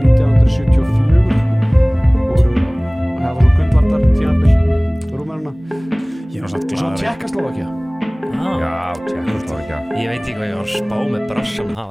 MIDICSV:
0, 0, Header, 1, 5, 480
1, 0, Start_track
1, 0, Key_signature, 0, "minor"
1, 0, Tempo, 419580
1, 54, Time_signature, 4, 2, 24, 8
1, 13441, End_track
2, 0, Start_track
2, 0, Title_t, "Violin section"
2, 0, Program_c, 0, 48
2, 53, Note_on_c, 0, 72, 112
2, 262, Note_off_c, 0, 72, 0
2, 293, Note_on_c, 0, 76, 86
2, 502, Note_off_c, 0, 76, 0
2, 536, Note_on_c, 0, 72, 83
2, 873, Note_off_c, 0, 72, 0
2, 895, Note_on_c, 0, 74, 81
2, 1233, Note_off_c, 0, 74, 0
2, 1255, Note_on_c, 0, 76, 85
2, 1463, Note_off_c, 0, 76, 0
2, 1496, Note_on_c, 0, 76, 93
2, 1703, Note_off_c, 0, 76, 0
2, 1976, Note_on_c, 0, 72, 100
2, 2183, Note_off_c, 0, 72, 0
2, 2213, Note_on_c, 0, 76, 91
2, 2422, Note_off_c, 0, 76, 0
2, 2456, Note_on_c, 0, 72, 86
2, 2793, Note_off_c, 0, 72, 0
2, 2815, Note_on_c, 0, 74, 71
2, 3153, Note_off_c, 0, 74, 0
2, 3173, Note_on_c, 0, 76, 92
2, 3625, Note_off_c, 0, 76, 0
2, 3654, Note_on_c, 0, 77, 84
2, 3862, Note_off_c, 0, 77, 0
2, 3893, Note_on_c, 0, 74, 106
2, 4102, Note_off_c, 0, 74, 0
2, 4133, Note_on_c, 0, 76, 78
2, 4342, Note_off_c, 0, 76, 0
2, 4374, Note_on_c, 0, 72, 81
2, 4713, Note_off_c, 0, 72, 0
2, 4733, Note_on_c, 0, 74, 83
2, 5072, Note_off_c, 0, 74, 0
2, 5093, Note_on_c, 0, 76, 87
2, 5302, Note_off_c, 0, 76, 0
2, 5336, Note_on_c, 0, 76, 89
2, 5543, Note_off_c, 0, 76, 0
2, 9656, Note_on_c, 0, 72, 108
2, 9863, Note_off_c, 0, 72, 0
2, 9893, Note_on_c, 0, 76, 91
2, 10102, Note_off_c, 0, 76, 0
2, 10135, Note_on_c, 0, 72, 84
2, 10473, Note_off_c, 0, 72, 0
2, 10496, Note_on_c, 0, 74, 74
2, 10833, Note_off_c, 0, 74, 0
2, 10853, Note_on_c, 0, 76, 93
2, 11304, Note_off_c, 0, 76, 0
2, 11334, Note_on_c, 0, 77, 84
2, 11542, Note_off_c, 0, 77, 0
2, 11573, Note_on_c, 0, 74, 106
2, 11782, Note_off_c, 0, 74, 0
2, 11813, Note_on_c, 0, 76, 78
2, 12022, Note_off_c, 0, 76, 0
2, 12054, Note_on_c, 0, 72, 82
2, 12392, Note_off_c, 0, 72, 0
2, 12414, Note_on_c, 0, 74, 82
2, 12752, Note_off_c, 0, 74, 0
2, 12773, Note_on_c, 0, 76, 87
2, 12982, Note_off_c, 0, 76, 0
2, 13016, Note_on_c, 0, 76, 89
2, 13223, Note_off_c, 0, 76, 0
2, 13441, End_track
3, 0, Start_track
3, 0, Title_t, "Analog synth pad"
3, 0, Program_c, 1, 89
3, 0, Note_on_c, 1, 52, 78
3, 0, Note_on_c, 1, 57, 70
3, 0, Note_on_c, 1, 60, 73
3, 0, Note_on_c, 1, 69, 85
3, 1935, Note_off_c, 1, 52, 0
3, 1935, Note_off_c, 1, 60, 0
3, 1974, Note_on_c, 1, 53, 80
3, 1974, Note_on_c, 1, 60, 74
3, 3848, Note_off_c, 1, 57, 0
3, 3848, Note_off_c, 1, 69, 0
3, 3875, Note_off_c, 1, 53, 0
3, 3875, Note_off_c, 1, 60, 0
3, 3894, Note_on_c, 1, 47, 73
3, 3894, Note_on_c, 1, 52, 80
3, 3894, Note_on_c, 1, 56, 75
3, 3894, Note_on_c, 1, 68, 86
3, 5795, Note_off_c, 1, 47, 0
3, 5795, Note_off_c, 1, 52, 0
3, 5795, Note_off_c, 1, 56, 0
3, 5795, Note_off_c, 1, 68, 0
3, 5814, Note_on_c, 1, 52, 80
3, 5814, Note_on_c, 1, 57, 73
3, 5814, Note_on_c, 1, 60, 75
3, 5814, Note_on_c, 1, 69, 88
3, 9616, Note_off_c, 1, 52, 0
3, 9654, Note_on_c, 1, 53, 83
3, 11528, Note_off_c, 1, 57, 0
3, 11528, Note_off_c, 1, 60, 0
3, 11528, Note_off_c, 1, 69, 0
3, 11555, Note_off_c, 1, 53, 0
3, 11574, Note_on_c, 1, 47, 73
3, 11574, Note_on_c, 1, 52, 83
3, 11574, Note_on_c, 1, 56, 71
3, 11574, Note_on_c, 1, 68, 91
3, 13441, Note_off_c, 1, 47, 0
3, 13441, Note_off_c, 1, 52, 0
3, 13441, Note_off_c, 1, 56, 0
3, 13441, Note_off_c, 1, 68, 0
3, 13441, End_track
4, 0, Start_track
4, 0, Title_t, "Synth pluck"
4, 0, Program_c, 2, 84
4, 53, Note_on_c, 2, 45, 95
4, 280, Note_off_c, 2, 45, 0
4, 294, Note_on_c, 2, 45, 80
4, 533, Note_on_c, 2, 57, 89
4, 774, Note_on_c, 2, 52, 87
4, 1000, Note_off_c, 2, 45, 0
4, 1014, Note_on_c, 2, 45, 92
4, 1241, Note_off_c, 2, 45, 0
4, 1254, Note_on_c, 2, 45, 84
4, 1481, Note_off_c, 2, 45, 0
4, 1494, Note_on_c, 2, 45, 79
4, 1720, Note_off_c, 2, 45, 0
4, 1734, Note_off_c, 2, 57, 0
4, 1734, Note_on_c, 2, 45, 80
4, 1973, Note_on_c, 2, 41, 100
4, 1974, Note_off_c, 2, 45, 0
4, 1974, Note_off_c, 2, 52, 0
4, 2200, Note_off_c, 2, 41, 0
4, 2214, Note_on_c, 2, 41, 81
4, 2454, Note_on_c, 2, 57, 91
4, 2694, Note_on_c, 2, 53, 83
4, 2921, Note_off_c, 2, 41, 0
4, 2934, Note_on_c, 2, 41, 95
4, 3160, Note_off_c, 2, 41, 0
4, 3174, Note_on_c, 2, 41, 74
4, 3400, Note_off_c, 2, 41, 0
4, 3414, Note_on_c, 2, 41, 84
4, 3640, Note_off_c, 2, 41, 0
4, 3654, Note_off_c, 2, 57, 0
4, 3654, Note_on_c, 2, 41, 76
4, 3893, Note_on_c, 2, 40, 98
4, 3894, Note_off_c, 2, 41, 0
4, 3894, Note_off_c, 2, 53, 0
4, 4120, Note_off_c, 2, 40, 0
4, 4134, Note_on_c, 2, 40, 83
4, 4374, Note_on_c, 2, 56, 87
4, 4613, Note_on_c, 2, 52, 80
4, 4840, Note_off_c, 2, 40, 0
4, 4854, Note_on_c, 2, 40, 91
4, 5081, Note_off_c, 2, 40, 0
4, 5094, Note_on_c, 2, 40, 74
4, 5320, Note_off_c, 2, 40, 0
4, 5334, Note_on_c, 2, 40, 82
4, 5560, Note_off_c, 2, 40, 0
4, 5574, Note_off_c, 2, 56, 0
4, 5574, Note_on_c, 2, 40, 74
4, 5813, Note_off_c, 2, 52, 0
4, 5814, Note_off_c, 2, 40, 0
4, 13441, End_track
5, 0, Start_track
5, 0, Title_t, "Drums"
5, 53, Note_on_c, 9, 36, 111
5, 54, Note_on_c, 9, 42, 90
5, 168, Note_off_c, 9, 36, 0
5, 168, Note_off_c, 9, 42, 0
5, 414, Note_on_c, 9, 36, 97
5, 414, Note_on_c, 9, 42, 80
5, 528, Note_off_c, 9, 36, 0
5, 528, Note_off_c, 9, 42, 0
5, 774, Note_on_c, 9, 36, 92
5, 774, Note_on_c, 9, 42, 68
5, 834, Note_off_c, 9, 42, 0
5, 834, Note_on_c, 9, 42, 60
5, 888, Note_off_c, 9, 36, 0
5, 893, Note_off_c, 9, 42, 0
5, 893, Note_on_c, 9, 42, 51
5, 953, Note_off_c, 9, 42, 0
5, 953, Note_on_c, 9, 42, 41
5, 1014, Note_off_c, 9, 42, 0
5, 1014, Note_on_c, 9, 42, 80
5, 1128, Note_off_c, 9, 42, 0
5, 1253, Note_on_c, 9, 36, 92
5, 1367, Note_off_c, 9, 36, 0
5, 1492, Note_on_c, 9, 39, 84
5, 1493, Note_on_c, 9, 42, 76
5, 1494, Note_on_c, 9, 38, 112
5, 1607, Note_off_c, 9, 39, 0
5, 1608, Note_off_c, 9, 38, 0
5, 1608, Note_off_c, 9, 42, 0
5, 1734, Note_on_c, 9, 42, 74
5, 1848, Note_off_c, 9, 42, 0
5, 1854, Note_on_c, 9, 38, 72
5, 1854, Note_on_c, 9, 42, 79
5, 1968, Note_off_c, 9, 42, 0
5, 1969, Note_off_c, 9, 38, 0
5, 1974, Note_on_c, 9, 36, 112
5, 1974, Note_on_c, 9, 42, 95
5, 2088, Note_off_c, 9, 36, 0
5, 2088, Note_off_c, 9, 42, 0
5, 2334, Note_on_c, 9, 36, 98
5, 2448, Note_off_c, 9, 36, 0
5, 2694, Note_on_c, 9, 36, 91
5, 2694, Note_on_c, 9, 42, 74
5, 2808, Note_off_c, 9, 36, 0
5, 2808, Note_off_c, 9, 42, 0
5, 2814, Note_on_c, 9, 42, 72
5, 2929, Note_off_c, 9, 42, 0
5, 2933, Note_on_c, 9, 39, 94
5, 2934, Note_on_c, 9, 38, 117
5, 2934, Note_on_c, 9, 42, 80
5, 3047, Note_off_c, 9, 39, 0
5, 3048, Note_off_c, 9, 38, 0
5, 3049, Note_off_c, 9, 42, 0
5, 3294, Note_on_c, 9, 42, 80
5, 3408, Note_off_c, 9, 42, 0
5, 3414, Note_on_c, 9, 42, 70
5, 3528, Note_off_c, 9, 42, 0
5, 3894, Note_on_c, 9, 36, 111
5, 3894, Note_on_c, 9, 42, 91
5, 4008, Note_off_c, 9, 36, 0
5, 4008, Note_off_c, 9, 42, 0
5, 4254, Note_on_c, 9, 36, 99
5, 4254, Note_on_c, 9, 42, 82
5, 4368, Note_off_c, 9, 36, 0
5, 4368, Note_off_c, 9, 42, 0
5, 4614, Note_on_c, 9, 36, 92
5, 4614, Note_on_c, 9, 42, 68
5, 4728, Note_off_c, 9, 36, 0
5, 4728, Note_off_c, 9, 42, 0
5, 4854, Note_on_c, 9, 42, 77
5, 4969, Note_off_c, 9, 42, 0
5, 5093, Note_on_c, 9, 36, 94
5, 5208, Note_off_c, 9, 36, 0
5, 5814, Note_on_c, 9, 42, 95
5, 5814, Note_on_c, 9, 49, 94
5, 5928, Note_off_c, 9, 42, 0
5, 5928, Note_off_c, 9, 49, 0
5, 6533, Note_on_c, 9, 37, 94
5, 6534, Note_on_c, 9, 42, 76
5, 6648, Note_off_c, 9, 37, 0
5, 6648, Note_off_c, 9, 42, 0
5, 6654, Note_on_c, 9, 42, 76
5, 6768, Note_off_c, 9, 42, 0
5, 6772, Note_on_c, 9, 39, 95
5, 6774, Note_on_c, 9, 38, 119
5, 6774, Note_on_c, 9, 42, 82
5, 6887, Note_off_c, 9, 39, 0
5, 6888, Note_off_c, 9, 38, 0
5, 6888, Note_off_c, 9, 42, 0
5, 7134, Note_on_c, 9, 42, 83
5, 7248, Note_off_c, 9, 42, 0
5, 7254, Note_on_c, 9, 42, 75
5, 7369, Note_off_c, 9, 42, 0
5, 7494, Note_on_c, 9, 37, 94
5, 7609, Note_off_c, 9, 37, 0
5, 7734, Note_on_c, 9, 42, 93
5, 7848, Note_off_c, 9, 42, 0
5, 8094, Note_on_c, 9, 42, 79
5, 8208, Note_off_c, 9, 42, 0
5, 8453, Note_on_c, 9, 37, 99
5, 8454, Note_on_c, 9, 42, 73
5, 8513, Note_off_c, 9, 42, 0
5, 8513, Note_on_c, 9, 42, 63
5, 8568, Note_off_c, 9, 37, 0
5, 8574, Note_off_c, 9, 42, 0
5, 8574, Note_on_c, 9, 42, 53
5, 8634, Note_off_c, 9, 42, 0
5, 8634, Note_on_c, 9, 42, 43
5, 8694, Note_off_c, 9, 42, 0
5, 8694, Note_on_c, 9, 42, 80
5, 8808, Note_off_c, 9, 42, 0
5, 9172, Note_on_c, 9, 39, 87
5, 9174, Note_on_c, 9, 38, 111
5, 9174, Note_on_c, 9, 42, 79
5, 9287, Note_off_c, 9, 39, 0
5, 9288, Note_off_c, 9, 38, 0
5, 9288, Note_off_c, 9, 42, 0
5, 9414, Note_on_c, 9, 37, 97
5, 9414, Note_on_c, 9, 42, 78
5, 9528, Note_off_c, 9, 37, 0
5, 9528, Note_off_c, 9, 42, 0
5, 9534, Note_on_c, 9, 38, 72
5, 9534, Note_on_c, 9, 42, 80
5, 9648, Note_off_c, 9, 38, 0
5, 9648, Note_off_c, 9, 42, 0
5, 9653, Note_on_c, 9, 42, 94
5, 9768, Note_off_c, 9, 42, 0
5, 10373, Note_on_c, 9, 37, 96
5, 10374, Note_on_c, 9, 42, 76
5, 10488, Note_off_c, 9, 37, 0
5, 10488, Note_off_c, 9, 42, 0
5, 10494, Note_on_c, 9, 42, 73
5, 10608, Note_off_c, 9, 42, 0
5, 10612, Note_on_c, 9, 39, 94
5, 10613, Note_on_c, 9, 38, 115
5, 10614, Note_on_c, 9, 42, 78
5, 10727, Note_off_c, 9, 39, 0
5, 10728, Note_off_c, 9, 38, 0
5, 10728, Note_off_c, 9, 42, 0
5, 10974, Note_on_c, 9, 42, 84
5, 11089, Note_off_c, 9, 42, 0
5, 11094, Note_on_c, 9, 42, 69
5, 11209, Note_off_c, 9, 42, 0
5, 11334, Note_on_c, 9, 37, 94
5, 11448, Note_off_c, 9, 37, 0
5, 11574, Note_on_c, 9, 42, 92
5, 11688, Note_off_c, 9, 42, 0
5, 11934, Note_on_c, 9, 42, 82
5, 12048, Note_off_c, 9, 42, 0
5, 12294, Note_on_c, 9, 37, 93
5, 12294, Note_on_c, 9, 42, 70
5, 12408, Note_off_c, 9, 37, 0
5, 12409, Note_off_c, 9, 42, 0
5, 12534, Note_on_c, 9, 42, 76
5, 12648, Note_off_c, 9, 42, 0
5, 13013, Note_on_c, 9, 39, 90
5, 13014, Note_on_c, 9, 38, 112
5, 13014, Note_on_c, 9, 42, 76
5, 13127, Note_off_c, 9, 39, 0
5, 13128, Note_off_c, 9, 38, 0
5, 13128, Note_off_c, 9, 42, 0
5, 13254, Note_on_c, 9, 37, 95
5, 13254, Note_on_c, 9, 42, 79
5, 13368, Note_off_c, 9, 37, 0
5, 13368, Note_off_c, 9, 42, 0
5, 13374, Note_on_c, 9, 38, 70
5, 13374, Note_on_c, 9, 42, 77
5, 13441, Note_off_c, 9, 38, 0
5, 13441, Note_off_c, 9, 42, 0
5, 13441, End_track
0, 0, End_of_file